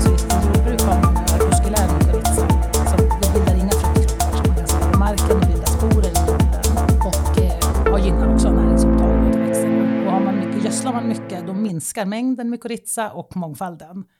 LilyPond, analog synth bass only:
\new Staff \with { instrumentName = "Analog synth bass" } { \clef bass \time 4/4 \key a \minor \tempo 4 = 123 r8 d,16 d,16 r8 d,16 d,16 r8 d,16 d,16 r8 d,16 d,16 | r8 d,16 d,16 r8 d,16 d,16 r8 d,16 d,16 r8 d,16 d,16 | r8 d,16 d,16 r8 d,16 d,16 r8 d,16 d,16 r8 d,16 d,16 | r8 d,16 d,16 r8 d,16 d,16 r8 d,16 d,16 r8 d,16 c,16 |
a,,2. r4 | r1 | }